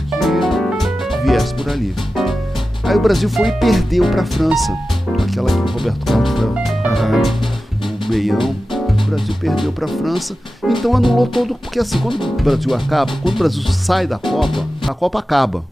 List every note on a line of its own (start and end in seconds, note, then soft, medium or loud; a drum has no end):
0.00 0.21 D2 medium
0.12 0.22 D5 medium
0.21 0.50 E2 medium
0.21 0.51 F#3 medium
0.21 0.49 A3 medium
0.21 0.51 C4 medium
0.21 0.51 E4 medium
0.21 0.41 A4 medium
0.21 kick soft
0.21 snare medium
0.21 hi-hat pedal medium
0.40 0.50 F#4 medium
0.40 snare soft
0.50 0.80 G2 medium
0.50 0.67 A3 medium
0.50 0.68 B3 medium
0.50 0.68 D4 medium
0.50 0.68 F#4 medium
0.50 brush sweep medium
0.50 kick soft
0.50 snare soft
0.55 0.71 G4 medium
0.72 0.81 A4 medium
0.79 1.09 F#2 medium
0.79 kick soft
0.79 snare medium
0.79 hi-hat pedal medium
0.85 1.00 B4 medium
0.99 1.10 C#5 medium
0.99 snare soft
1.09 1.38 D2 medium
1.09 1.56 D5 medium
1.09 brush sweep medium
1.09 kick soft
1.09 snare soft
1.27 1.38 A3 medium
1.27 1.38 B3 medium
1.27 1.38 D4 medium
1.27 1.38 F#4 loud
1.27 kick medium
1.39 1.67 B1 loud
1.39 kick soft
1.39 snare medium
1.39 hi-hat pedal medium
1.57 snare soft
1.68 1.96 A1 medium
1.68 brush sweep medium
1.68 kick soft
1.68 snare soft
1.97 2.14 G1 medium
1.97 kick soft
1.97 snare medium
1.97 hi-hat pedal medium
2.15 2.25 G3 medium
2.15 2.26 B3 medium
2.15 2.25 C#4 medium
2.15 2.26 F#4 medium
2.15 2.27 D#5 medium
2.15 muted upright bass stroke soft
2.15 snare soft
2.26 2.54 F#1 medium
2.26 2.55 C#5 medium
2.26 brush sweep soft
2.26 kick soft
2.26 snare soft
2.55 2.84 A1 medium
2.55 kick soft
2.55 snare medium
2.55 hi-hat pedal medium
2.74 snare soft
2.84 3.13 G#1 medium
2.84 3.01 A#3 medium
2.84 3.01 B3 medium
2.84 3.01 D#4 medium
2.84 3.02 F#4 medium
2.84 brush sweep soft
2.84 kick soft
2.84 snare soft
3.13 3.42 A#1 loud
3.13 kick soft
3.13 snare medium
3.13 hi-hat pedal medium
3.32 3.45 F5 loud
3.32 snare soft
3.42 3.71 B1 medium
3.42 3.44 D5 medium
3.42 brush sweep soft
3.42 kick soft
3.42 snare soft
3.47 3.73 D#5 medium
3.61 3.71 A#3 medium
3.61 3.71 B3 medium
3.61 3.72 D#4 medium
3.61 3.72 F#4 medium
3.61 snare soft
3.72 4.01 G#1 medium
3.72 kick soft
3.72 snare medium
3.72 hi-hat pedal medium
4.01 4.30 A#1 medium
4.01 4.18 G#3 medium
4.01 4.18 C4 medium
4.01 4.18 D4 medium
4.01 4.18 F4 medium
4.01 brush sweep soft
4.01 kick soft
4.01 snare soft
4.30 4.40 C2 medium
4.30 kick soft
4.30 snare medium
4.30 hi-hat pedal medium
4.40 4.49 A#1 medium
4.50 4.59 G#1 medium
4.50 4.61 A#5 loud
4.50 snare soft
4.60 4.88 D2 medium
4.60 4.89 G#5 medium
4.60 brush sweep medium
4.60 kick soft
4.60 snare soft
4.89 5.17 F2 loud
4.89 kick soft
4.89 snare medium
4.89 hi-hat pedal medium
5.07 5.17 G3 medium
5.07 5.17 A#3 medium
5.07 5.18 C4 medium
5.07 5.18 F4 medium
5.18 5.47 G2 medium
5.18 brush sweep medium
5.18 kick soft
5.18 snare soft
5.47 5.76 F2 loud
5.47 5.64 G3 medium
5.47 5.64 A#3 medium
5.47 5.64 C4 medium
5.47 5.64 F4 medium
5.47 kick soft
5.47 snare medium
5.47 hi-hat pedal medium
5.66 snare soft
5.77 6.06 D2 medium
5.77 brush sweep soft
5.77 kick soft
5.77 snare soft
6.06 6.35 C2 loud
6.06 6.51 G3 medium
6.06 6.50 A#3 medium
6.06 6.51 C4 medium
6.06 6.51 D4 medium
6.06 kick soft
6.06 snare medium
6.06 hi-hat pedal medium
6.25 snare soft
6.35 6.64 A#1 medium
6.35 brush sweep soft
6.35 kick soft
6.35 snare soft
6.56 6.66 F5 medium
6.65 6.93 G#1 loud
6.65 6.85 D#5 medium
6.65 kick soft
6.65 snare medium
6.65 hi-hat pedal medium
6.85 6.95 D5 loud
6.94 7.23 G1 medium
6.94 7.22 C#5 medium
6.94 brush sweep soft
6.94 kick soft
6.94 snare soft
7.12 7.22 G3 medium
7.12 7.22 A#3 medium
7.12 7.23 C#4 medium
7.12 7.23 F4 loud
7.23 7.52 A#1 loud
7.23 kick soft
7.23 snare medium
7.23 hi-hat pedal medium
7.33 snare soft
7.42 snare soft
7.42 snare medium
7.52 brush sweep soft
7.52 snare soft
7.71 8.09 G#2 medium
7.81 snare medium
8.00 snare soft
8.11 8.56 G2 medium
8.11 brush sweep medium
8.11 snare soft
8.29 8.39 G#3 medium
8.29 8.39 A#3 medium
8.29 8.39 C4 medium
8.29 8.40 D#4 medium
8.29 8.40 G4 medium
8.40 snare medium
8.70 8.86 A3 medium
8.70 8.87 B3 medium
8.70 8.87 C#4 medium
8.70 8.87 D4 medium
8.70 8.87 F#4 medium
8.70 brush sweep soft
8.70 snare medium
8.89 9.26 G#2 loud
8.98 snare medium
9.17 snare soft
9.28 9.72 F#2 medium
9.28 brush sweep soft
9.28 snare soft
9.46 9.56 G#3 medium
9.46 9.57 B3 medium
9.46 9.57 D4 medium
9.46 9.57 E4 medium
9.46 9.57 F#4 medium
9.57 snare medium
9.87 10.03 G#3 medium
9.87 10.04 A#3 soft
9.87 10.04 C4 soft
9.87 10.04 C#4 soft
9.87 10.04 F4 medium
9.87 brush sweep soft
9.87 snare soft
10.15 snare medium
10.45 brush sweep medium
10.45 snare soft
10.62 10.73 G#3 medium
10.62 10.73 A#3 medium
10.62 10.73 C4 medium
10.62 10.73 C#4 medium
10.62 10.73 G#4 medium
10.74 snare medium
10.92 11.03 G#2 medium
11.03 11.21 C3 medium
11.03 11.20 F#3 medium
11.03 11.20 A#3 medium
11.03 11.20 C4 medium
11.03 11.20 D#4 medium
11.03 11.20 F#4 medium
11.03 brush sweep soft
11.03 snare medium
11.33 snare medium
11.63 brush sweep soft
11.63 snare soft
11.80 11.91 G#2 medium
11.91 12.03 C3 medium
11.91 snare medium
12.10 snare soft
12.19 12.36 G#3 medium
12.19 12.36 A#3 medium
12.19 12.36 C4 soft
12.19 12.37 C#4 medium
12.19 12.37 F4 medium
12.19 brush sweep soft
12.19 snare soft
12.39 12.76 D#3 loud
12.49 snare medium
12.68 snare soft
12.78 13.23 C#3 medium
12.78 brush sweep soft
12.78 snare soft
13.07 snare medium
13.26 13.36 A#2 medium
13.26 snare soft
13.36 13.64 G#2 medium
13.36 brush sweep soft
13.36 snare soft
13.65 14.11 F#2 medium
13.65 snare medium
13.95 brush sweep soft
13.95 snare soft
14.23 14.40 G#3 medium
14.23 14.40 B3 medium
14.23 14.40 C4 medium
14.23 14.41 E4 medium
14.23 14.41 F#4 medium
14.23 snare medium
14.41 14.79 D#3 loud
14.41 snare medium
14.53 brush sweep medium
14.53 snare soft
14.82 14.88 C#3 medium
14.82 snare medium